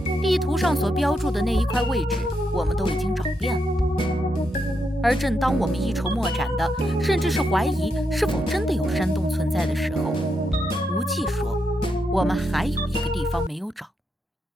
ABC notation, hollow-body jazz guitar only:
X:1
M:4/4
L:1/8
Q:"Swing" 1/4=107
K:Ebm
V:1 name="Hollow-body jazz guitar"
[E,B,DG] z [E,B,DG] z4 z | z6 [G,CE]2- | [G,CE] z2 [G,CE]3 z2 | [E,B,DG]3 z2 [E,B,DG] z [E,B,DG] |
z3 [E,B,DG]3 z2 | z3 [F,A,=D]3 z2 |]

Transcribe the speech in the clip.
地图上所标注的那一块位置，我们都已经找遍了。而正当我们一筹莫展的，甚至是怀疑是否真的有山洞存在的时候，无忌说：“我们还有一个地方没有找。”